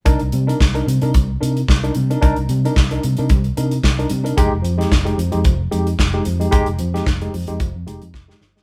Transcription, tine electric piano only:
X:1
M:4/4
L:1/16
Q:"Swing 16ths" 1/4=111
K:Cm
V:1 name="Tine electric piano"
[DEB] z [C,G,] [DEB] z [DEB] [C,G,] [DEB] [C,G,] z [DEB] [EB] z [DEB] [C,G,] [DEB] | [DEB] z [C,G,] [DEB] z [DEB] [C,G,] [DEB] [C,G,] z [DEB] [EB] z [DEB] [C,G,] [DEB] | [A,EG] z F, [A,EG] z [A,EG] F, [A,EG] F, z [A,EG] [EG] z [A,EG] F, [A,EG] | [A,EG] z F, [A,EG] z [A,EG] F, [A,EG] F, z [A,EG] [EG] z [A,EG] F, [A,EG] |]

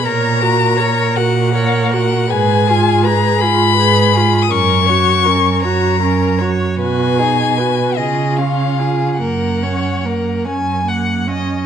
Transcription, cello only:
X:1
M:6/8
L:1/8
Q:3/8=53
K:F#
V:1 name="Cello" clef=bass
A,,3 A,,3 | _A,,3 A,,3 | F,,3 F,,3 | B,,3 C,3 |
F,,3 F,,3 |]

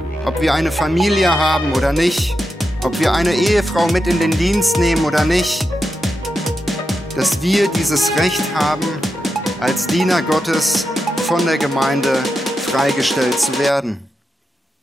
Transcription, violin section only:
X:1
M:4/4
L:1/16
Q:1/4=140
K:G#m
V:1 name="Violin section"
A2 z B3 z d2 z d4- d z | B2 B2 z A2 z3 F2 F2 z B- | B2 z B3 z B2 z A4- A z | d2 d2 z c2 z3 A2 A2 z d- |
d2 z c3 z A2 z G4- G z | B2 B2 z A2 z B2 B2 z A2 z | B2 B2 z A2 z B2 B2 z A2 z | A2 A2 A2 A2 A2 A2 A2 A2 |]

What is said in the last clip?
ob wir eine Familie haben oder nicht, ob wir eine Ehefrau mit in den Dienst nehmen oder nicht, dass wir dieses Recht haben, als Diener Gottes von der Gemeinde freigestellt zu werden.